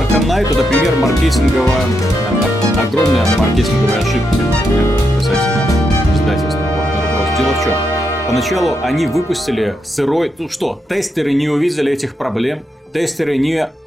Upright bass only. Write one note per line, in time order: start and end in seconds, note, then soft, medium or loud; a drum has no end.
0.00 0.21 G#1 medium
0.21 0.52 F#1 medium
0.53 0.84 A#1 medium
0.84 1.15 B1 medium
1.16 1.46 C#2 medium
1.47 1.78 D#2 medium
1.78 2.09 F#2 loud
2.11 2.29 A#2 medium
2.30 muted upright bass stroke soft
2.42 2.72 G#2 medium
2.74 3.04 G2 medium
3.05 3.36 F2 medium
3.37 3.67 D#2 medium
3.68 3.86 C2 medium
3.89 muted upright bass stroke soft
4.00 4.31 A#1 medium
4.32 4.63 F1 medium
4.64 4.97 G1 medium
4.98 5.31 C2 medium
5.33 5.67 A#1 medium
5.68 6.03 D2 medium
6.04 10.46 D#2 loud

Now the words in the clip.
Arkham Knight это пример маркетингового, огромной маркетинговой ошибки э, касательно издательства Warner Bros. Дело в чем? Поначалу они выпустили сырой... Ну что, тестеры не увидели этих проблем, тестеры не